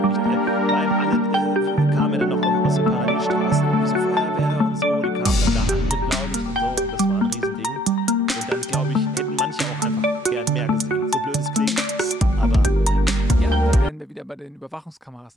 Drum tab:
CC |----------------|----------------|----------------|x---------------|
HH |----------------|----------------|----------------|x---x-x-x-x---x-|
CP |----------------|----------------|----------------|--------x-------|
SD |----------------|----------------|----------------|--------o-------|
BD |----------------|----------------|----------------|----------------|

CC |----------------|----------------|----------------|----------------|
HH |x--x--x-x-x--x-x|x---x-x-x-x---x-|x--x--x-x-x--xox|x---x-x-x-x---x-|
CP |------------x---|--------x-------|------------x---|--------x-------|
SD |------------o-r-|--------o-------|-----------oo-r-|--------o-------|
BD |----------------|----------------|----------------|o--o------o---o-|